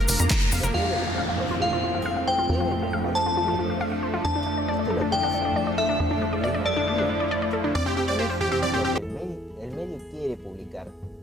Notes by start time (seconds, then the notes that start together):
Already playing: F3 A#3 D4
0.08 F1 A#4, open hi-hat, shaker
0.19 F2 A#5, closed hi-hat, shaker
0.30 A#5, kick, clap, closed hi-hat, shaker
0.41 A#5, closed hi-hat
0.52 F2 F5, open hi-hat, shaker
0.63 F1 A#4, closed hi-hat, shaker
0.74 F2 F3 A3 C4 F4 F5, downlifter
0.85 F4
0.96 F4
1.07 F5
1.18 F5
1.29 F5
1.40 C5
1.51 F4
1.62 F4 F5
1.73 F4
1.84 F4
1.95 F5
2.06 F5
2.17 F5
2.27 C5 G5
2.38 F4
2.49 F2 D4 F4
2.60 F4
2.71 F4
2.82 F5
2.93 F5
3.04 F5
3.15 C5 A5
3.26 F4
3.37 F4
3.48 F4
3.59 F4
3.70 F5
3.81 F5
3.92 F5
4.03 C5
4.14 F4
4.25 F2 D4 A5
4.36 D4
4.46 D4
4.57 D5
4.68 D5
4.79 D5
4.90 A4
5.01 D4
5.12 D4 G5
5.23 D4
5.34 D4
5.45 D5
5.56 D5
5.67 D5
5.78 A4 E5
5.89 D4
6.00 F2 D4 E4
6.11 D4
6.22 D4
6.33 D5
6.44 D5
6.55 D5
6.65 A4 D5
6.76 D4
6.87 D4
6.98 D4
7.09 D4
7.20 D5
7.31 D5
7.42 D5
7.53 A4
7.64 D4
7.75 F2 C4 D4 G4 D5
7.86 C4 G4
7.97 C4 G4
8.08 C5 D5
8.19 G4 C5
8.30 C5
8.41 G4
8.52 C4 G4
8.62 C4 D5
8.73 C4 G4
8.84 C4 G4